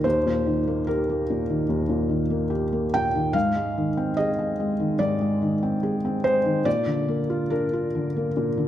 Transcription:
Already playing: D#3
0.04 D#2 C5
0.26 A#2
0.46 D#3
0.67 A#3
0.87 G4 A#4
1.09 A#3
1.30 A#2
1.50 D#3
1.69 D#2
1.89 A#2
2.09 D#3
2.30 A#3
2.50 G4
2.72 A#3
2.94 A#2 G5
3.15 D#3
3.33 G#2 F5
3.55 G#3
3.78 D#3
3.97 C4
4.17 G#4 D#5
4.39 C4
4.60 G#3
4.80 D#3
4.99 G#2 D5
5.21 G#3
5.42 D#3
5.63 C4
5.83 G#4
6.05 C4
6.24 G#3 C5
6.45 D#3
6.65 A#2 D5
6.87 D3
7.08 A#3
7.30 F4
7.50 D4 A#4
7.73 F4
7.95 D3
8.16 A#3
8.37 A#2
8.58 D3

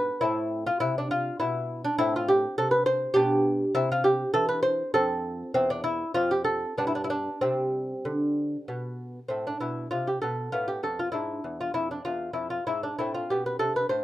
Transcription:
Already playing: G#2 B3 B4
0.21 A2 C4 E4
0.66 F4
0.80 C3 E4
0.98 D4
1.11 F4
1.40 B2 E4
1.85 D4
1.98 A2 C4 E4
2.16 F4
2.28 G4
2.58 C3 A4
2.71 B4
2.86 C5
3.14 B2 D4 G4
3.75 C3 C4 E4
3.92 F4
4.04 G4
4.34 E3 A4
4.49 B4
4.63 C5
4.94 F2 C4 A4
5.54 E2 C4
5.70 D4
5.84 E4
6.14 F2 C4 F4
6.31 G4
6.44 A4
6.78 G2 B3 D4
6.87 E4
6.95 D4
7.04 E4
7.10 D4
7.41 C3 G3 C4
8.05 D3
8.68 B2
9.28 A2 C4
9.47 D4
9.60 B2 E4
9.91 C3 F4
10.07 G4
10.22 B2 A4
10.52 A2 B3 F4
10.68 G4
10.83 F2 A4
10.99 F4
11.12 G#2 D4 E4
11.44 E2
11.61 F4
11.74 F2 E4
11.91 D4
12.05 E2 F4
12.33 F2 E4
12.50 F4
12.67 G#2 E4
12.83 D4
12.99 A2 C4 E4
13.14 F4
13.30 B2 G4
13.46 B4
13.59 C3 A4
13.76 B4
13.89 A2 C5

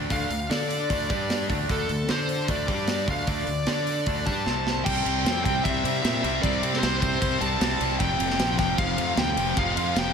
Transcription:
0.10 D2 D3 A3 D4 F5, kick, open hi-hat
0.30 D2 D3 A3, open hi-hat
0.49 D3 D4 A4 D5, snare, open hi-hat
0.70 open hi-hat
0.90 D2 D3 A3 D4, kick, open hi-hat
1.10 G2 G3 D4 G4, kick, open hi-hat
1.30 snare, open hi-hat
1.50 D2 D3 A3 D4, kick, open hi-hat
1.69 D2 D3 A3 D4 A4, kick, open hi-hat
1.89 D2 D3 A3, open hi-hat
2.09 D3 D4 A4 C5 D5, snare, open hi-hat
2.29 open hi-hat
2.48 D2 D3 A3 D4 D5, kick, open hi-hat
2.67 G2 G3 D4 G4, kick, open hi-hat
2.87 D5, snare, open hi-hat
3.08 D2 D3 A3 D4 F5, kick, open hi-hat
3.27 D2 D3 A3 D4 D5, kick, open hi-hat
3.47 D2 D3 A3, open hi-hat
3.67 D3 D4 A4 D5, snare, open hi-hat
3.87 open hi-hat
4.06 D2 D3 A3 D4, kick, open hi-hat
4.26 G2 G3 D4 G4 A5, kick, open hi-hat
4.46 C2 C3 G3 C4, snare
4.67 snare
4.85 C2 C3 G3 C4 G5, kick, crash
5.05 C2 C3 G3 C4, ride
5.24 F2 C3 G3 C4, snare, ride
5.44 C2 C3 G3 C4 G5, kick, ride
5.64 C2 C3 G3 C4 E5, kick, ride
5.84 C3 G3 C4, ride
6.03 A#2 C3 G3 C4 E5, snare, ride
6.24 C2 C3 G3 C4, ride
6.42 C2 C3 G3 C4 D5, kick, ride
6.63 C3 G3 C4, ride
6.73 A4, snare
6.80 C2 C3 G3 C4 C5, snare, ride
7.01 C3 G3 C4 C5, kick, ride
7.22 C2 C3 G3 C4, kick, ride
7.41 C2 C3 G3 C4 A5, ride
7.61 C2 C3 G3 C4, snare, ride
7.80 C2 C3 G3 C4, ride
7.99 F1 F2 C3 F3 G5, kick, ride
8.19 F1 F2 C3 F3, ride
8.30 snare
8.39 A#1 F2 C3 F3, snare, ride
8.59 F1 F2 C3 F3 G5, kick, snare, ride
8.78 F1 F2 C3 F3 F5, kick, ride
8.98 F2 C3 F3, ride
9.17 D2 F2 C3 F3 G5, snare, ride
9.37 F1 F2 C3 F3, ride
9.57 F1 F2 C3 F3 F5, kick, ride
9.76 F2 C3 F3, ride
9.96 F1 F2 C3 F3 G5, snare, ride

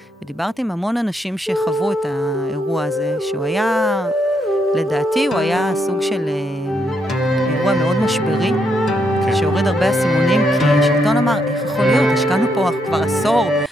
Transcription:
Already playing: G3
1.46 A4
2.35 G4
2.55 G4
2.77 C5
3.18 G4
3.39 A4
3.61 C5
4.03 D5
4.47 G4
4.88 A4
5.31 G3 G4
5.55 D4
6.66 G2 G4
6.88 A4
6.92 C6
6.97 G5 A5
7.04 E5
7.08 C3 C5 D5
7.12 C5
7.50 D5
7.56 C5
8.01 A2 A4
8.15 A4
8.21 G4
8.65 A4
8.87 G2 G3 G4
9.55 A4
9.73 C5
9.77 C3 C5
10.36 D5
10.41 D5
10.59 D3 D5
10.63 D3
11.26 C5
11.35 D5
11.43 C5
11.51 D5
11.61 C5
11.69 D5
11.76 C3 C5
11.93 A4
12.01 C5
12.09 A4
12.37 G4
12.46 A4
12.53 G4
12.62 A4
12.68 G4
12.79 A4
12.85 G2 G4
13.03 A4
13.25 D3 D5

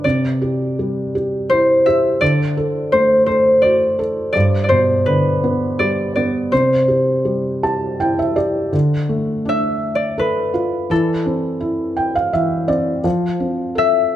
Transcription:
Already playing: G4 B4
0.04 C3 D5
0.42 G4
0.79 G3
1.15 G4
1.50 E4 C5
1.86 G4 E5
2.21 D3 D5
2.57 A4
2.92 A3 C5
3.26 A4 C5
3.62 F#4 D5
3.99 A4
4.33 G2 D5
4.64 D5
4.69 B2 C5
5.06 D3 B4
5.44 B3
5.79 G3 D5
6.16 B3 D5
6.52 C3 C5
6.88 G4
7.25 G3
7.63 G4 A5
8.00 E4 G5
8.19 E5
8.36 G4 D5
8.73 D3
9.09 A3
9.45 D4 E5
9.95 D5
10.18 A4 B4
10.54 F4
10.90 E3 A4
11.26 C4
11.60 E4
11.97 G5
12.15 F5
12.33 E3 E5
12.68 C4 D5
13.04 F3
13.40 C4
13.75 A4 E5

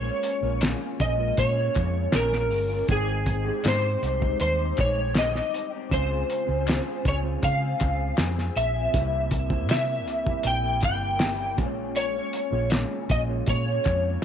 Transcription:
Already playing: G#3 A#3 C#4 F4 A#4 C#5
0.04 G#3 C#4 F4
0.23 closed hi-hat
0.42 A#1 G#3 A#3 C#4 F4 A#4
0.46 G#3
0.61 A#2 G#3 C#4 F4, snare, clap, closed hi-hat
0.80 G#3 C#4 F4
0.99 A#1 A#2 G#3 C#4 F4 D#5, kick, closed hi-hat
1.17 G#3 A#3 C#4 F4 A#4
1.37 A#2 C#5, kick, closed hi-hat
1.55 G#3 C#4 F4
1.73 F2 A#2 G#3 C#4 F4, kick, clap, closed hi-hat
2.12 A#1 A#2 G#3 C#4 F4 A#4, snare, clap, closed hi-hat
2.31 G#3 C#4 F4, snare
2.51 G1, open hi-hat
2.69 G#3 C#4 F4
2.87 G#1 G#3 C4 D#4 G4 C5 G5, kick, closed hi-hat
2.91 G#4
3.09 C4 D#4
3.26 kick, closed hi-hat
3.44 G#3 C4 D#4 G4
3.48 C5
3.63 G#2 G#3 C4 D#4 G4, snare, clap, closed hi-hat
3.68 C5
3.81 C4 D#4 G4
4.00 C2 G#3 C4 D#4 G4, closed hi-hat
4.20 G3 G#3 D#4 G4 D#5, kick
4.40 D#2 C5, closed hi-hat
4.56 C4 D#4 G4
4.75 A#1 G#3 D#4 G4, kick, clap, closed hi-hat
4.80 C#5
5.14 G#3 C4 D#4 G4, snare, clap, closed hi-hat
5.18 D#5
5.33 C4 D#4 G4, snare
5.54 closed hi-hat
5.70 C4 D#4 G4
5.89 C#2 C#3 G#3 C4 C#4 F4 G#4 C5, kick, closed hi-hat
6.30 closed hi-hat
6.46 C#2 G#3 C4 C#4 F4 G#4 C5
6.66 C#3 C4 F4 G#4, snare, clap, closed hi-hat
6.83 C4 F4 G#4
7.04 C#2 C#3 F4 G#4, kick, closed hi-hat
7.08 C#5
7.22 G#3 C4 C#4 F4 C5
7.43 C#3 F5, kick, closed hi-hat
7.60 C4 F4 G#4
7.78 C#2 C#3 C4 F4 G#4, kick, clap, closed hi-hat
8.16 F2 C#3 C4 F4 G#4, snare, clap, closed hi-hat
8.35 C4 F4 G#4, snare
8.56 A#1 E5, closed hi-hat
8.73 C4 F4 G#4
8.92 C2 C3 G3 A#3 C4 E4 G4 C5, kick, closed hi-hat
9.31 kick, closed hi-hat
9.48 G3 A#3 C4 E4 G4 C5, kick
9.67 C3 G3 A#3 E4, clap, closed hi-hat
9.71 E5, snare
10.04 C2 C3 G3 A#3 E4, closed hi-hat
10.24 A#3 C4 E4 G4 A#4, kick
10.43 A#1 G5, closed hi-hat
10.61 A#3 E4
10.65 G3
10.80 G1 C3 G3 A#3, kick, clap, closed hi-hat
10.85 E4 G5
11.19 C3 G3 A#3 E4, snare, clap, closed hi-hat
11.37 G3 A#3 E4
11.56 A#1 A#2 G#3 A#3 C#4 F4 G#4 C5, kick, closed hi-hat
11.66 C#5
11.96 C#5, closed hi-hat
12.14 G#3 C#4 F4
12.33 closed hi-hat
12.51 A#1 A#3 C#4 F4 G#4 C#5
12.55 G#3
12.70 A#2 G#3 C#4 F4, snare, clap, closed hi-hat
13.09 A#1 A#2 G#3 C#4 F4 D#5, kick, closed hi-hat
13.28 A#3 C#4 F4 G#4 C#5
13.46 A#2 C#5, kick, closed hi-hat
13.66 G#3 C#4 F4
13.84 F2 A#2 G#3 C#4, kick, clap, closed hi-hat
13.88 F4

